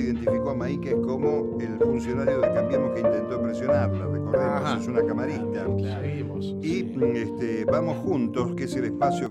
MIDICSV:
0, 0, Header, 1, 2, 480
1, 0, Start_track
1, 0, Tempo, 627615
1, 1410, Time_signature, 3, 2, 24, 8
1, 3813, Tempo, 673401
1, 6865, End_track
2, 0, Start_track
2, 0, Title_t, "Felt piano"
2, 0, Program_c, 0, 0
2, 0, Note_on_c, 0, 39, 44
2, 97, Control_c, 0, 64, 127
2, 207, Note_on_c, 0, 72, 73
2, 217, Note_on_c, 0, 46, 40
2, 462, Note_on_c, 0, 53, 40
2, 604, Note_off_c, 0, 46, 0
2, 695, Note_off_c, 0, 72, 0
2, 696, Note_on_c, 0, 70, 53
2, 713, Note_on_c, 0, 58, 44
2, 844, Note_off_c, 0, 53, 0
2, 935, Note_on_c, 0, 69, 72
2, 936, Note_off_c, 0, 70, 0
2, 946, Note_on_c, 0, 65, 44
2, 1086, Note_off_c, 0, 58, 0
2, 1163, Note_on_c, 0, 58, 44
2, 1319, Note_off_c, 0, 65, 0
2, 1376, Note_off_c, 0, 39, 0
2, 1381, Note_on_c, 0, 70, 70
2, 1397, Note_on_c, 0, 39, 55
2, 1408, Note_off_c, 0, 69, 0
2, 1425, Control_c, 0, 64, 0
2, 1535, Control_c, 0, 64, 127
2, 1547, Note_off_c, 0, 58, 0
2, 1636, Note_on_c, 0, 46, 44
2, 1739, Note_on_c, 0, 72, 78
2, 1753, Note_off_c, 0, 70, 0
2, 1858, Note_on_c, 0, 75, 89
2, 1872, Note_off_c, 0, 72, 0
2, 1878, Note_on_c, 0, 53, 46
2, 1961, Note_on_c, 0, 74, 83
2, 1990, Note_off_c, 0, 75, 0
2, 2022, Note_off_c, 0, 46, 0
2, 2089, Note_on_c, 0, 72, 78
2, 2090, Note_on_c, 0, 58, 47
2, 2100, Note_off_c, 0, 74, 0
2, 2260, Note_off_c, 0, 53, 0
2, 2326, Note_on_c, 0, 74, 85
2, 2343, Note_off_c, 0, 72, 0
2, 2346, Note_on_c, 0, 65, 55
2, 2487, Note_off_c, 0, 58, 0
2, 2577, Note_on_c, 0, 58, 51
2, 2736, Note_off_c, 0, 65, 0
2, 2801, Note_off_c, 0, 39, 0
2, 2807, Note_off_c, 0, 74, 0
2, 2818, Note_on_c, 0, 74, 84
2, 2828, Note_off_c, 0, 58, 0
2, 2838, Note_on_c, 0, 43, 58
2, 2851, Control_c, 0, 64, 0
2, 2994, Control_c, 0, 64, 127
2, 3096, Note_on_c, 0, 50, 46
2, 3310, Note_off_c, 0, 74, 0
2, 3316, Note_on_c, 0, 72, 82
2, 3325, Note_on_c, 0, 55, 44
2, 3475, Note_off_c, 0, 50, 0
2, 3572, Note_on_c, 0, 58, 44
2, 3714, Note_off_c, 0, 55, 0
2, 3800, Note_on_c, 0, 70, 71
2, 3810, Note_off_c, 0, 72, 0
2, 3814, Note_on_c, 0, 62, 42
2, 3956, Note_off_c, 0, 58, 0
2, 4067, Note_on_c, 0, 58, 37
2, 4193, Note_off_c, 0, 62, 0
2, 4261, Note_off_c, 0, 43, 0
2, 4284, Note_off_c, 0, 70, 0
2, 4287, Note_on_c, 0, 67, 55
2, 4295, Note_on_c, 0, 43, 45
2, 4304, Control_c, 0, 64, 0
2, 4446, Note_off_c, 0, 58, 0
2, 4453, Control_c, 0, 64, 127
2, 4548, Note_on_c, 0, 50, 34
2, 4780, Note_on_c, 0, 55, 38
2, 4933, Note_off_c, 0, 50, 0
2, 5034, Note_on_c, 0, 58, 36
2, 5168, Note_off_c, 0, 55, 0
2, 5260, Note_on_c, 0, 70, 59
2, 5264, Note_off_c, 0, 67, 0
2, 5265, Note_on_c, 0, 62, 37
2, 5417, Note_off_c, 0, 58, 0
2, 5525, Note_on_c, 0, 58, 35
2, 5654, Note_off_c, 0, 62, 0
2, 5724, Note_off_c, 0, 43, 0
2, 5734, Note_on_c, 0, 72, 70
2, 5742, Note_on_c, 0, 46, 51
2, 5746, Note_off_c, 0, 70, 0
2, 5757, Note_off_c, 0, 58, 0
2, 5762, Control_c, 0, 64, 0
2, 5873, Control_c, 0, 64, 127
2, 5988, Note_on_c, 0, 62, 41
2, 6228, Note_on_c, 0, 53, 41
2, 6361, Note_off_c, 0, 62, 0
2, 6473, Note_on_c, 0, 62, 39
2, 6607, Note_off_c, 0, 53, 0
2, 6686, Note_on_c, 0, 77, 75
2, 6688, Note_off_c, 0, 72, 0
2, 6696, Note_on_c, 0, 53, 41
2, 6846, Note_off_c, 0, 62, 0
2, 6865, Note_off_c, 0, 46, 0
2, 6865, Note_off_c, 0, 53, 0
2, 6865, Note_off_c, 0, 77, 0
2, 6865, End_track
0, 0, End_of_file